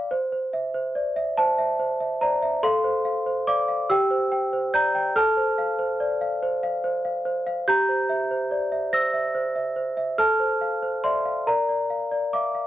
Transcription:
celesta
Already playing: D5 E5 F5 B5 D6
0.11 C5
0.32 C5
0.53 E5
0.74 C5
0.95 D5
1.16 E5
1.38 C5 A5
1.58 E5
1.79 C5
2.00 E5
2.21 C5 D5 A#5
2.42 E5
2.63 A4 F5 C6
2.84 C5
3.05 F5
3.26 C5
3.47 D5 F5 D6
3.68 F5
3.90 G4 G5 E6
4.11 C5
4.32 G5
4.53 C5
4.74 D5 A#5 G6
4.95 G5
5.16 A4 A5 F6
5.37 C5
5.58 F5
5.79 C5
6.00 D5
6.21 F5
6.43 C5
6.63 F5
6.84 C5
7.05 F5
7.25 C5
7.47 F5
7.68 G4 A#5 G6
7.89 C5
8.09 E5
8.31 C5
8.51 D5
8.72 E5
8.93 C5 E6 A#6
9.14 E5
9.35 C5
9.56 E5
9.76 C5
9.97 E5
10.18 A4 A5 F6
10.40 C5
10.61 F5
10.83 C5
11.04 D5 E5 C6
11.25 F5
11.47 A#4 D5 A#5
11.69 D5
11.90 F5
12.12 D5
12.33 E5 F5 D6
12.55 F5

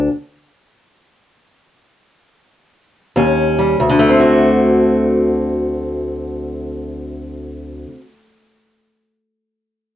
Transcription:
steel-string acoustic guitar
3.16 D#2 C#4
3.59 G3
3.80 D2
3.90 D3
3.99 A3
4.09 C4
4.20 F#4

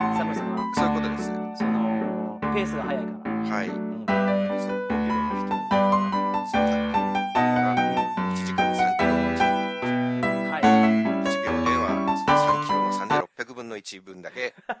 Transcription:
grand piano
Already playing: A1 A2 F#5 A5 C6
0.16 A5
0.36 F#3 A3 C4
0.57 B5
0.77 D2 D3 D5 F#5 A5
1.19 F#3 A3 D4
1.60 A1 A2
2.01 F#3 A3 D4
2.42 D2 D3
2.84 F#3 A3 D4
3.25 A1 A2
3.67 F#3 A3 D4
4.08 G2 B3 G4 B4 E5
4.28 D5
4.49 G3 B3 D4
4.69 B4
4.90 D2
5.10 B5
5.30 G3 B3 D4
5.51 A5
5.71 G2 B3 D5 G5 B5
5.92 C6
6.12 G3 B3 D4 B5
6.34 A5
6.54 D2 B4 D5 G5
6.94 G3 B3 D4 A5
7.15 G5
7.35 B2 D#4 D#5 F#5 A5
7.56 F#5
7.77 F#3 B3 D#4 G5
7.97 A5
8.17 F#2
8.58 F#3 B3 D#4 G5
8.79 F#5
8.99 E2 G3 G4 B4 E5
9.40 G3 B3 E4 B4 E5 G5
9.82 B2
10.23 G3 B3 E4 E5
10.63 A2 C#4 A4 C#5 F#5
10.83 E5
11.05 G3 C#4 E4
11.26 C#5
11.47 E2
11.66 C#6
11.87 G3 C#4 E4
12.08 A5
12.28 D3 D5 G5 B5
12.49 C6
12.69 G3 B3 D4 B5
13.10 D3 F#4 D5 F#5 A5

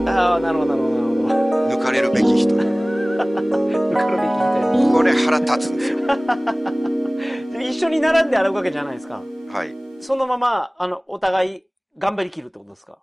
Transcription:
fm electric piano
Already playing: A#3 C#4 D#4 F#4 G4 A#4 B4
1.30 C#5 G5
1.52 A#4 D#5
1.97 G4 C#5
2.13 G#3 A#3
2.19 B3 D#4 F#4
2.24 A#4
3.52 G#4 C#5
3.74 A#4 D#5
3.95 C#5 F#5 B5
4.18 D#5 G#5
4.40 C#5 F#5
4.62 A#4 D#5
4.74 B3
4.79 C#4
4.84 D#4
4.90 F#4
4.95 A#4

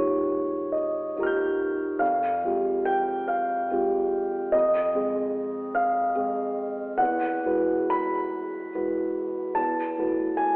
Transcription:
grand piano
Already playing: G#2 D#3 A#3 F4 G4 C#5
0.72 D#5
1.16 D#3 A#3 F4 G4 D#5 A#5
1.23 F6 G6
1.99 F2 F5
2.44 G#3 C4 F4 G4
2.85 G5
3.28 F5
3.71 G#3 C4 F4 G4
4.52 F2 D#5
4.95 G#3 C4 G#4
5.75 F5
6.15 G#3 C4 G#4
6.98 E2 F#5
7.45 G#3 E4 F#4 B4
7.90 B5
8.74 G#3 E4 F#4 B4
9.55 E2 A5
9.98 A3 E4 F#4 B4
10.37 G#5

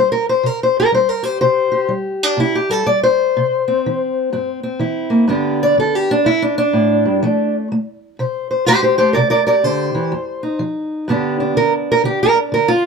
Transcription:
steel-string acoustic guitar
Already playing: G3 C5
0.12 A#4
0.29 C5
0.43 C3 A#4
0.63 C5
0.80 A#4
0.92 G3 C5
1.09 A#4
1.23 G4 C5
1.41 C3 C5
1.72 G4
1.88 G3
2.23 D4
2.37 C3 E4
2.55 G4
2.69 G3 A4
2.86 G3 D5
3.03 C5
3.37 C3
3.68 C4
3.86 E3
4.33 G2 C4
4.63 C4
4.79 E3 E4
5.10 A#3
5.28 G2 D3 B3 D4 G4
5.63 D5
5.78 D3 A4
5.95 G4
6.11 D4
6.25 G2 E4
6.42 D4
6.58 D4
6.73 A2
7.05 G2
7.23 F3 A3
7.72 A3
8.19 C3 C5
8.51 C5
8.66 A3 G4 C5
8.83 G4 C5
8.98 A3 G4 C5
9.13 C3 A#4 D5
9.30 A#4 D5
9.47 G4 A#4 D5
9.64 D3 C5
9.95 E3
10.12 F2
10.43 D#4
10.59 F3
11.08 G2 D3 B3 D4 G4
11.40 D4
11.57 D3 A#4
11.92 A#4
12.04 D3 G4
12.23 A#4
12.33 D4
12.52 D3 A#4
12.68 F4

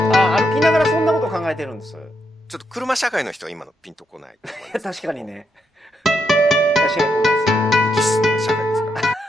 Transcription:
guzheng
Already playing: A2 E3 E4 A4 B4 D5 E5
0.13 B4
0.38 A4
0.62 B4
0.85 A4
6.06 E5
6.29 D5
6.51 D5
6.76 B4
6.99 A4
7.24 B4
7.47 A2 A4
7.72 B4
7.97 A4
8.23 B4
8.49 A4
9.03 B4

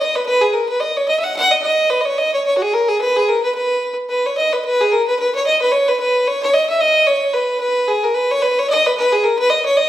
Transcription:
fiddle
0.00 D#5
0.15 B4
0.26 B4
0.41 G#4
0.53 A#4
0.69 B4
0.80 D#5
0.97 C#5
1.08 D#5
1.19 E5
1.24 F#5
1.36 F#5
1.51 D#5
1.62 D#5
1.90 B4
2.01 D#5
2.05 C#5
2.18 D#5
2.34 C#5
2.46 C#5
2.57 F#4
2.62 G#4
2.73 A#4
2.88 G#4
3.01 B4
3.16 G#4
3.28 A#4
3.44 B4
3.54 B4
4.09 B4
4.26 C#5
4.37 D#5
4.53 B4
4.65 B4
4.81 G#4
4.92 A#4
5.08 B4
5.19 B4
5.35 C#5
5.46 D#5
5.61 B4
5.72 C#5
5.88 B4
6.00 B4
6.27 C#5
6.43 C#5
6.53 D#5
6.70 E5
6.81 D#5
7.07 C#5
7.33 B4
7.60 B4
7.88 G#4
8.03 A#4
8.14 B4
8.31 C#5
8.42 B4
8.59 C#5
8.70 D#5
8.86 B4
8.97 B4
9.13 G#4
9.24 A#4
9.39 B4
9.50 D#5
9.65 C#5
9.77 D#5

